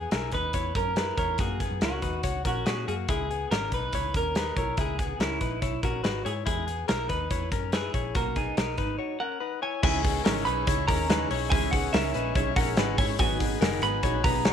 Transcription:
Already playing: B3 G#4
0.11 B1 E4 A#4, snare, closed hi-hat
0.31 D#2 D#4 B4, kick, closed hi-hat
0.53 E2 E4 C#5, kick, closed hi-hat
0.75 F#2 C#4 A#4, kick, closed hi-hat
0.96 E4 B4, snare, closed hi-hat
1.17 E2 E4 A#4 C#5, kick, closed hi-hat
1.38 F#2 A#3 F#4 G#4, kick, closed hi-hat
1.60 B3 G#4, kick, closed hi-hat
1.71 F#2
1.81 C#2 C#4 F#4 A#4, snare, closed hi-hat
2.02 D#2 D#4 B4, kick, closed hi-hat
2.23 C#2 F#4 C#5, kick, closed hi-hat
2.45 A#1 C#4 F#4 A#4, kick, closed hi-hat
2.66 A#2 C#4 F#4 G#4, snare, closed hi-hat
2.88 F#2 A#3 F#4 G#4, closed hi-hat
3.08 C#2 G#3 E4 G#4, kick, closed hi-hat
3.31 B3 G#4, closed hi-hat
3.51 G#1 C#4 A#4, snare, closed hi-hat
3.72 B1 D#4 B4, kick, closed hi-hat
3.93 C#2 E4 C#5, kick, closed hi-hat
4.14 D#2 C#4 A#4, kick, closed hi-hat
4.35 D#4 B4, snare, closed hi-hat
4.56 B1 E4 A#4 C#5, kick, closed hi-hat
4.77 C#2 G#3 E4 G#4, kick, closed hi-hat
4.99 B3 G#4, kick, closed hi-hat
5.20 C#2 C#4 E4 A#4, snare, closed hi-hat
5.41 A#1 D#4 B4, kick, closed hi-hat
5.62 B1 E4 C#5, kick, closed hi-hat
5.83 A#1 C#4 F#4 A#4, kick, closed hi-hat
6.04 G#1 D#4 B4, snare, closed hi-hat
6.25 G#2 E4 G#4 C#5, closed hi-hat
6.46 E2 G#3 E4 G#4, kick, closed hi-hat
6.67 B3 G#4, closed hi-hat
6.88 B1 E4 A#4, snare, closed hi-hat
7.09 D#2 D#4 B4, kick, closed hi-hat
7.30 E2 E4 C#5, kick, closed hi-hat
7.52 F#2 C#4 A#4, kick, closed hi-hat
7.72 E4 G#4 B4, snare, closed hi-hat
7.94 A#1 E4 C#5, kick, closed hi-hat
8.15 B1 A#3 F#4 A#4, kick, closed hi-hat
8.36 B3 D#4 G#4, kick, closed hi-hat
8.57 B1 D#4 A#4, snare, closed hi-hat
8.78 G#1 D#4 B4, kick, closed hi-hat
8.99 F#4 C#5
9.20 C#4 A#4 F#5
9.40 D#4 B4
9.62 E4 C#5 G#5
9.82 C#2 C#3 E3 G#3 C#4 D#4 E4 G#4 C#5 G#5, kick, crash
10.03 G#3 B3 C#4 D#4 G#4, kick, hi-hat pedal, open hi-hat
10.25 G#1 C#3 E3 G#3 C#4 D#4 G#4 A#4, snare, hi-hat pedal, open hi-hat
10.45 B1 G#3 C#4 D#4 G#4 B4 B5, hi-hat pedal, open hi-hat
10.66 C#2 G#3 C#4 D#4 E4 G#4 C#5, kick, hi-hat pedal, open hi-hat
10.87 D#2 G#3 C#4 D#4 G#4 A#4 A#5, kick, hi-hat pedal, open hi-hat
11.09 C#3 E3 G#3 C#4 D#4 G#4 B4, snare, hi-hat pedal, open hi-hat
11.30 B1 G#3 C#4 D#4 E4 G#4 C#5, hi-hat pedal, open hi-hat
11.50 C#2 C#3 E3 G#3 C#4 D#4 E4 G#4 G#5, kick, hi-hat pedal, open hi-hat
11.71 B3 C#4 D#4 G#4 F#5, kick, hi-hat pedal, open hi-hat
11.75 G#3
11.93 C#2 C#3 E3 G#3 C#4 D#4 G#4 A#4 E5, snare, hi-hat pedal, open hi-hat
12.14 A#1 G#3 C#4 D#4 G#4 B4, hi-hat pedal, open hi-hat
12.35 B1 G#3 C#4 D#4 E4 G#4 C#5, kick, hi-hat pedal, open hi-hat
12.56 A#1 G#3 C#4 D#4 G#4 A#4 F#5, kick, hi-hat pedal, open hi-hat
12.77 G#1 C#3 E3 G#3 C#4 D#4 G#4 B4, snare, hi-hat pedal, open hi-hat
12.98 G#2 G#3 C#4 D#4 E4 G#4 C#5 G#5, kick, hi-hat pedal, open hi-hat
13.19 G#1 G#2 D#3 F#3 B3 D#4 F#4 G#4 B4 G#5, kick, hi-hat pedal, open hi-hat
13.39 F#3 B3 D#4 G#4, kick, hi-hat pedal, open hi-hat
13.61 F#1 G#2 D#3 F#3 B3 D#4 G#4 A#4, snare, hi-hat pedal, open hi-hat
13.82 G#1 F#3 B3 D#4 G#4 B4 B5, hi-hat pedal, open hi-hat
14.03 A#1 F#3 B3 D#4 F#4 G#4 C#5, kick, hi-hat pedal, open hi-hat
14.24 B1 F#3 B3 D#4 G#4 B4 A#5, kick, hi-hat pedal, open hi-hat
14.45 G#2 D#3 F#3 B3 D#4 F#4 G#4 C#5, snare, hi-hat pedal, open hi-hat

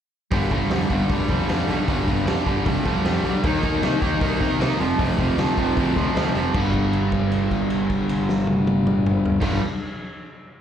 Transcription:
0.31 G1 G2 D3 G3, kick, open hi-hat
0.51 G1 G2 D3 G3, kick, open hi-hat
0.70 F2 G2 D3 G3, snare, open hi-hat
0.90 G1 G2 D3 G3, kick, open hi-hat
1.09 F1 G2 D3 G3, kick, open hi-hat
1.29 F2 G2 D3 G3, kick, open hi-hat
1.49 F2 G2 D3 G3, snare, open hi-hat
1.68 B1 G2 D3 G3, open hi-hat
1.88 G1 G2 D3 G3, kick, open hi-hat
2.08 G1 G2 D3 G3, kick, open hi-hat
2.25 F2 G2 D3 G3, snare, open hi-hat
2.46 G1 G2 D3 G3, kick, open hi-hat
2.66 F1 G2 D3 G3, kick, open hi-hat
2.85 F2 G2 D3 G3, kick, open hi-hat
3.05 F2 G2 D3 G3, snare, open hi-hat
3.23 B1 G2 D3 G3, open hi-hat
3.44 D#2 D#3 A#3 D#4, kick, open hi-hat
3.63 D#2 D#3 A#3 D#4, kick, open hi-hat
3.82 C3 D#3 A#3 D#4, snare, open hi-hat
4.02 D#2 D#3 A#3 D#4, kick, open hi-hat
4.21 C2 D#3 A#3 D#4, kick, open hi-hat
4.41 C3 D#3 A#3 D#4, kick, open hi-hat
4.59 C3 D#3 A#3 D#4, snare, open hi-hat
4.79 F1 F2 C3 F3, open hi-hat
4.99 F1 F2 C3 F3, kick, open hi-hat
5.18 F1 F2 C3 F3, kick, open hi-hat
5.37 D2 F2 C3 F3, snare, open hi-hat
5.57 F1 F2 C3 F3, kick, open hi-hat
5.77 D2 F2 C3 F3, kick, open hi-hat
5.96 D2 F2 C3 F3, kick, open hi-hat
6.15 D2 F2 C3 F3, snare, open hi-hat
6.35 F1 F2 C3 F3, open hi-hat
6.53 G1 G2 D3 G3, kick, crash
6.74 kick, crash
6.93 crash
7.12 kick, crash
7.32 crash
7.51 kick, crash
7.70 crash
7.90 kick, crash
8.09 crash
8.29 snare
8.47 high tom
8.67 high tom
8.87 mid tom
9.06 mid tom
9.26 floor tom
9.41 G1 G2 D3, kick, snare, crash
9.45 G3

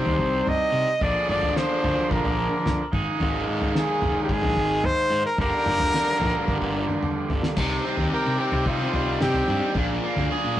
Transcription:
Already playing: C3 G3 C4 D#4 G4 C5
0.05 D#2, floor tom
0.19 C2, kick
0.47 D#5, floor tom, mid tom
0.72 C3
1.01 A#1 A#2 D3 F3 A#3 D4 G#4 D5, kick, floor tom
1.28 G#1 D5, mid tom
1.43 floor tom
1.56 C5, snare
1.83 D2, floor tom, mid tom
2.11 A#1 A#4, kick
2.24 A#1, floor tom
2.66 snare, floor tom, mid tom
2.91 G#1 D#3 G#3 A#3 D#4 G#4, kick, mid tom
3.20 G#1, floor tom
3.47 G#2
3.61 floor tom
3.75 G#4, snare
4.01 F1, floor tom, mid tom
4.23 G4
4.29 G#2 G#4, kick
4.42 A#1, floor tom
4.56 G#1, kick
4.84 C5, floor tom, mid tom
5.10 G#2
5.25 A#4
5.37 G1 G2 D3 G3 A#3 D4 G4 A#4, kick, floor tom
5.65 F1, mid tom
5.80 floor tom
5.94 snare
6.20 A#1, floor tom, mid tom
6.48 G1, kick
6.61 G1, kick
6.89 mid tom
7.03 mid tom
7.29 G1, floor tom
7.43 snare
7.56 C2 C3 G3 C4 D#4 G4, kick, floor tom, crash
7.84 G3 C4 D#4 G4
7.97 D#2 C4 D#4 G4, floor tom
8.10 G3 C4 D#4 G4 A#4
8.26 C3
8.38 G3 C4 D#4 G4
8.52 C3, floor tom
8.66 D#4 F4, kick
8.79 C4 D#4 G4
8.93 C2 G3 C4 D#4 G4, floor tom
9.07 C4 D#4 G4
9.21 C3 G3 C4 D#4 G4, snare, mid tom
9.34 floor tom
9.47 G2 G3 C4 D#4 G4, mid tom
9.61 C4 D#4 G4
9.75 A#1 A#2 F3 A#3 D4 G#4, kick, floor tom
10.03 F3 A#3 D4 G#4
10.16 D2 A#3 D4 G#4, floor tom, mid tom
10.29 F3 A#3 D4 G#4
10.44 A#2
10.56 F3

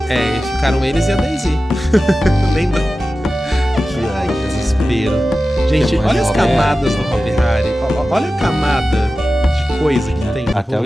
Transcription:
Already playing: D2 A3 C4 F#4 G4 G5
0.15 C2 C3 D#3 A#3 C4 D#4 G4 F#5, high bongo, long guiro
0.42 A#3 C4 G4 G5, high bongo
0.54 C2
0.67 C3 D#3 A#3 C4 G4, high bongo, short guiro
0.92 A1 D5 F#5, short guiro
1.18 D2, muted nylon-string guitar stroke, high bongo, long guiro
1.44 C2 A3 C4 F#4 A4, high bongo
1.70 D3 A3 C4 F#4, high bongo, low bongo, short guiro
1.83 D2
1.96 A3 C4 F#4 D5 A5, high bongo, short guiro
2.22 G1 D3 F3 A#3 D4 G4 G5, high bongo, long guiro
2.48 A#3 D4 G4
2.60 G1
2.73 D3 F3 A#3 D4 G4 D#5, high bongo, short guiro
2.99 C2 F#4 G5, short guiro
3.25 D2 D5 F#5, muted nylon-string guitar stroke, high bongo, long guiro
3.51 C2 A3 C4 F#4 A4
3.76 D3 A3 C4 F#4 D5, high bongo, low bongo, short guiro
3.89 D2
4.02 A3 C4 F#4 G4 G5, short guiro
4.27 C2 C3 D#3 A#3 C4 D#4 G4 D#5, high bongo, long guiro
4.53 A#3 C4 G4, high bongo
4.66 C2
4.79 C3 D#3 A#3 C4 G4, high bongo, short guiro
5.06 C2 C5 D5, short guiro
5.31 D2, muted nylon-string guitar stroke, high bongo, long guiro
5.57 C2 A3 C4 F#4 A4, high bongo
5.82 D3 A3 C4 F#4, high bongo, low bongo, short guiro
5.96 A1
6.08 A3 C4 F#4 D5 G5, high bongo, short guiro
6.34 G1 D3 F3 A#3 D4 G4 F5, high bongo, long guiro
6.60 A#3 D4 G4
6.73 G1
6.85 D3 F3 A#3 D4 G4 D5, high bongo, short guiro
7.12 C2 F#4 C5, short guiro
7.37 D2 D5, muted nylon-string guitar stroke, high bongo, long guiro
7.63 C2 A3 C4 F#4 A4
7.89 D3 A3 C4 F#4, high bongo, low bongo, short guiro
8.02 G2
8.14 A3 C4 F#4 G4 G5, short guiro
8.40 C2 C3 D#3 A#3 C4 D#4 G4 F#5, high bongo, long guiro
8.66 A#3 C4 G4, high bongo
8.79 C2
8.92 C3 D#3 A#3 C4 G4 G5, high bongo, short guiro
9.18 C2 D5 F#5, short guiro
9.43 D2, muted nylon-string guitar stroke, high bongo, long guiro
9.69 C2 A3 C4 F#4 A4, high bongo
9.95 D3 A3 C4 F#4, high bongo, low bongo, short guiro
10.08 D2
10.21 A3 C4 F#4 D5, high bongo, short guiro
10.46 G1 D3 F3 A#3 D4 G4 D5, high bongo, long guiro

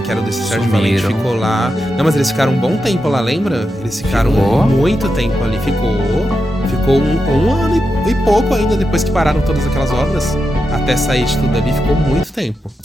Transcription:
Already playing: G2 B3 G4 A5
0.11 G3 G5
0.45 G4
0.78 D5
1.10 B3
1.42 F#2 F#3 C#4 A4 F#5
1.75 A3 G#4 G#5
2.08 A2 A3
2.40 F#2 A3
2.72 B2 F#3
3.05 A2 F#4
3.38 F#2
3.70 G#2 A4
4.03 F#1 F#2 F#3 A3 C#4 F#4 A4 C#5, taiko, impact
4.36 A3 C#4 A4
4.68 F#1 F#2 A3 C#4 A4
5.01 A3 C#4 A4 B4 B5
5.33 F#1 F#2 F#3 C#4 A4 C#5 F#5
5.65 C#4 F#4 A4 B4
5.98 F#1 F#2 C#4 A4
6.30 A3 C#4 A4 C#5 E5 C#6
6.63 F#1 F#2 F#3 C#4 A4 C#5 F#5, taiko
6.96 A3 C#4 A4
7.28 F#1 F#2 A3 C#4 A4 B4 A5
7.61 A3 C#4 A4
7.94 F#1 F#2 F#3 C#4 A4 A5, taiko
8.27 C#4 F#4 A4 F#5
8.60 F#1 F#2 C#4 A4
8.92 A3 C#4 A4
9.25 D1 D2 D3 F#3 A3 F#4 A4 B4 D5, taiko
9.58 F#3 F#4 A4
9.89 D2 D3 F#3 F#4 A4 D5 C#6
10.22 F#3 F#4 A4
10.55 D2 D3 F#4 A4 F#5, taiko
10.87 D4 F#4 A4
11.20 D2 D3 F#4 A4
11.52 F#3 F#4 A4 E5
11.85 D2 D3 F#4 A4 F#5, taiko
12.18 F#3 F#4 A4

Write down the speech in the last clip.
Que era desse Sérgio. Valente, ficou lá. Não, mas eles ficaram um bom tempo lá, lembra? Eles ficaram Ficou? muito tempo ali. Ficou. Ficou um, um ano e, e pouco ainda depois que pararam todas aquelas obras. Até sair de tudo ali, ficou muito tempo.